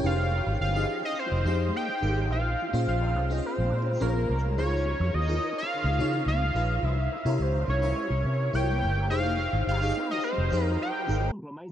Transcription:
0.04 F1 D#4 G4 G#4 B4 F5
0.11 C5
0.47 G#1
0.61 G1 F5
0.75 D#4 G4 G#4 D#5
1.05 D#5
1.19 C5
1.32 F1
1.45 F2 D#4 G4 G#4 D#5
1.76 G5
2.01 G#1 D#4 G4 G#4 A#4
2.30 A#1 F5
2.73 A#2 C#4 F4 G#4 C5
2.88 A#1 F5
3.16 C2
3.30 C#4 F4 G#4 C5 D#5
3.38 C5
3.46 C5
3.58 A#1
3.72 A#2
4.00 A#1 C#4 F4 G#4 A#4 C#5
4.29 C2
4.58 C#2 D#4 E4 G#4 C#5
4.64 F4
5.00 F2
5.14 D#2 D#5
5.28 D#4 F4 G#4 A#4
5.58 F5
5.84 C#2
5.99 C#3 D#4 F4 G#4 C#5
6.26 C#2 F5
6.55 A#1 D#4 F4 G#4 B4
6.83 C2 E5
7.25 C3 E4 G4 A#4 C#5
7.39 C#2 C5
7.68 C2 C#5
7.82 E4 G4 A#4 E5
8.10 C2
8.25 C3
8.53 C2 E4 G4 A#4 C#5 G5
8.82 G1
9.10 F1 D#4 G4 G#4 C5 F5
9.53 G#1
9.67 G1 F5
9.81 D#4 G4 G#4 C#5
9.89 D#5
10.11 D#5
10.24 C5
10.38 F1
10.52 F2 D#4 G4 G#4 C5
10.65 A#4
10.82 G5
11.08 G#1 D#4 G4 G#4 A#4

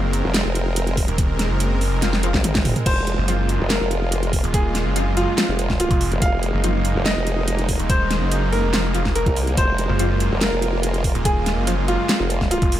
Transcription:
Already playing: F#1 G#3 C4 A#4
0.13 closed hi-hat
0.24 F1
0.34 snare, clap, closed hi-hat
0.45 F1
0.55 closed hi-hat
0.76 closed hi-hat
0.87 closed hi-hat
0.97 kick, open hi-hat
1.08 D#1, closed hi-hat
1.18 kick, closed hi-hat
1.39 snare, closed hi-hat
1.50 F#1
1.60 closed hi-hat
1.81 open hi-hat
1.92 F1
2.02 F3 C4 F4, snare, closed hi-hat
2.13 snare
2.23 F3 C4 F4, closed hi-hat
2.34 G#1, kick, snare
2.44 closed hi-hat, mid tom
2.55 kick, snare, closed hi-hat
2.65 F1, mid tom, open hi-hat
2.76 closed hi-hat, mid tom
2.86 F1 A#3 F4 C5, kick, closed hi-hat, crash
3.07 closed hi-hat
3.18 F#1
3.28 F3 C4 F4, closed hi-hat
3.49 closed hi-hat
3.60 F1
3.70 A#4, snare, clap, closed hi-hat
3.81 F1
3.91 closed hi-hat
4.12 closed hi-hat
4.23 closed hi-hat
4.33 kick, open hi-hat
4.44 D#1, closed hi-hat
4.54 G#4, kick, closed hi-hat
4.75 snare, closed hi-hat
4.86 F#1
4.96 F3 C4 F4, closed hi-hat
5.17 F4, closed hi-hat
5.38 F3 C4 F4, snare, clap, closed hi-hat
5.49 F1
5.59 closed hi-hat
5.70 kick, snare
5.80 F4, closed hi-hat
5.91 F1, kick, closed hi-hat
6.01 open hi-hat
6.12 F1, closed hi-hat
6.22 F1 D#4 F5, kick, closed hi-hat
6.43 closed hi-hat
6.54 F#1
6.64 F3 C4 F4, closed hi-hat
6.85 closed hi-hat
6.96 F1
7.06 D#5, snare, clap, closed hi-hat
7.17 F1
7.27 closed hi-hat
7.48 closed hi-hat
7.59 closed hi-hat
7.69 kick, open hi-hat
7.79 D#1, closed hi-hat
7.90 C5, kick, closed hi-hat
8.11 snare, closed hi-hat
8.21 F#1
8.32 closed hi-hat
8.53 A#4, open hi-hat
8.63 F1
8.74 F3 C4 F4, snare, clap, closed hi-hat
8.94 F3 C4 F4, closed hi-hat
9.05 kick, snare
9.15 A#4, closed hi-hat
9.26 C2, kick, closed hi-hat
9.36 open hi-hat
9.47 closed hi-hat
9.57 F1 F4 C5, kick, closed hi-hat
9.78 closed hi-hat
9.89 F#1
9.99 F3 C4 F4, closed hi-hat
10.20 closed hi-hat
10.31 F1
10.41 A#4, snare, clap, closed hi-hat
10.52 F1
10.62 closed hi-hat
10.83 closed hi-hat
10.94 closed hi-hat
11.04 kick, open hi-hat
11.15 D#1, closed hi-hat
11.25 G#4, kick, closed hi-hat
11.46 snare, closed hi-hat
11.57 F#1
11.67 F3 C4 F4, closed hi-hat
11.88 F4, closed hi-hat
12.09 F3 C4 F4, snare, clap, closed hi-hat
12.20 F1
12.30 closed hi-hat
12.41 kick, snare
12.51 F4, closed hi-hat
12.62 F1, kick, closed hi-hat
12.72 open hi-hat

